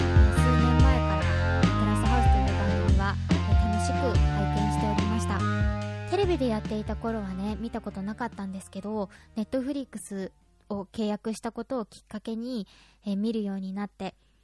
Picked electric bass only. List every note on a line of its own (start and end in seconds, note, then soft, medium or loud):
0.00 0.33 F1 medium
0.37 1.17 D#2 medium
1.22 1.60 F1 medium
1.63 2.02 G#1 loud
2.05 2.44 C2 loud
2.47 2.85 F1 medium
2.88 3.27 F1 medium
3.32 4.11 F2 medium
4.14 4.94 D2 loud
4.98 5.37 F2 loud
5.40 6.19 G#2 loud
6.24 7.03 D2 medium
7.07 7.86 C2 medium
7.91 8.30 D2 loud
8.33 8.71 F2 loud
8.74 9.13 G#2 loud
9.17 9.96 D#2 medium
10.00 10.39 D2 medium
10.41 10.80 F2 medium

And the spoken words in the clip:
え、数年前から、えー、テラスハウスという番組は、えー、楽しく拝見しておりました。テレビでやっていた頃はね、見たことなかったんですけど、ネットフリックスを契約したことをきっかけに、え見るようになって、